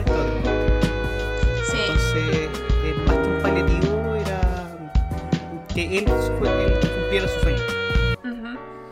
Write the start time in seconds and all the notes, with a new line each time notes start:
0.06 G#1 B3 D#4 F#4 A#4, kick, crash
0.43 B3 D#4 F#4 G#4 B4, closed hi-hat
0.68 kick
0.81 snare, closed hi-hat
1.19 closed hi-hat
1.43 A#1, kick
1.57 A#4, closed hi-hat
1.81 muted upright bass stroke
1.95 A#1, kick, closed hi-hat
2.18 closed hi-hat
2.29 G4, closed hi-hat
2.33 G#4, snare
2.70 B1, kick, closed hi-hat
3.06 D#2 C#4 E4 G4 A#4, kick, closed hi-hat
3.44 C#4 E4 G4 A#4, closed hi-hat
3.68 kick, snare
3.82 snare, closed hi-hat
4.19 open hi-hat
4.43 E2, kick
4.57 closed hi-hat
4.95 D#2, kick, closed hi-hat
5.18 closed hi-hat
5.32 snare, closed hi-hat
5.69 E2, closed hi-hat
6.06 G#1 B3 D#4 F#4 A#4, kick, closed hi-hat
6.43 B3 D#4 F#4 C#5, closed hi-hat
6.48 B4
6.68 kick
6.82 snare, closed hi-hat
7.19 closed hi-hat
7.43 A#1, kick
7.57 A#4, closed hi-hat
7.95 A#1, kick, closed hi-hat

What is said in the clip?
en estado terminal. Sí. Entonces, eh, más que un paliativo, era que él, él cumpliera su sueño. Ujú.